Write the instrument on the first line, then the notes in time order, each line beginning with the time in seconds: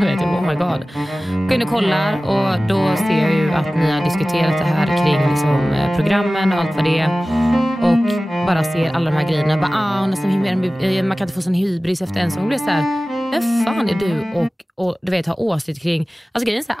cello
Already playing: G3
0.17 F3
0.43 D#3
0.56 D3
0.69 C3
0.95 D3
1.08 D#3
1.22 F#2
1.48 C3
1.62 D3
1.74 F#3
1.87 D#3
2.12 D3
2.25 C3
2.50 A2
2.75 D3
3.00 A3
3.25 G3
3.50 F3
3.63 D#3
3.74 D3
4.00 F3
4.14 G3
4.26 F3
4.50 D#3
4.63 F3
4.75 G3
4.88 F3
5.13 D#3
5.26 D3
5.51 C3
5.76 F3
6.01 G#3
6.26 G3
6.51 F3
6.64 D#3
6.75 D3
7.01 F3
7.27 D#2
7.53 C4
7.78 A#3
8.04 G#3
8.17 G3
8.29 F3
8.56 D#3
8.82 C3
9.08 F3
9.35 D#3
9.60 D3
9.74 C3
9.87 B2
10.14 D3
10.41 C3
10.48 A#2
10.55 C3
12.06 G2
12.31 D3
12.58 D4
13.09 C4
13.34 A#3
13.60 A3
13.86 G3
14.12 A3
14.38 A#3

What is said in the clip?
Vet. Jag bara, oh my god. Går in och kollar och då ser jag ju att ni har diskuterat det här kring liksom, eh, programmen och allt vad det är. Och bara ser alla de här grejerna. Bara, ah, hon är som, man kan inte få sån hybris efter en sång. Blir så här, vem fan är du och, och du vet, ha åsikt kring, alltså grejen är här,